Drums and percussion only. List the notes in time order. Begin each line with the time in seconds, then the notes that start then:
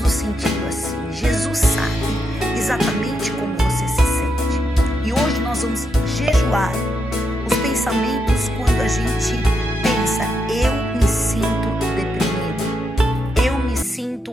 0.05 kick, closed hi-hat
0.45 snare, closed hi-hat
0.84 closed hi-hat
1.24 kick, closed hi-hat
1.63 kick, crash
2.03 closed hi-hat
2.41 closed hi-hat
2.80 snare, closed hi-hat
3.19 snare, closed hi-hat
3.59 kick, closed hi-hat
3.98 kick, closed hi-hat
4.38 closed hi-hat
4.76 kick, closed hi-hat
5.16 snare, closed hi-hat
5.54 closed hi-hat
5.94 kick, closed hi-hat
6.33 kick, closed hi-hat
6.73 closed hi-hat
7.12 closed hi-hat
7.51 snare, closed hi-hat
7.90 snare, closed hi-hat
8.28 kick, closed hi-hat
8.67 kick, closed hi-hat
9.07 closed hi-hat
9.45 kick, closed hi-hat
9.84 snare, closed hi-hat
10.22 closed hi-hat
10.62 kick, closed hi-hat
11.01 kick, closed hi-hat
11.42 closed hi-hat
11.81 closed hi-hat
12.20 snare, closed hi-hat
12.58 snare, closed hi-hat
12.98 kick, closed hi-hat
13.36 kick, closed hi-hat
13.77 closed hi-hat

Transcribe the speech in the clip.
nos sentindo assim, Jesus sabe exatamente como você se sente. E hoje nós vamos jejuar os pensamentos quando a gente pensa, eu me sinto deprimido. Eu me sinto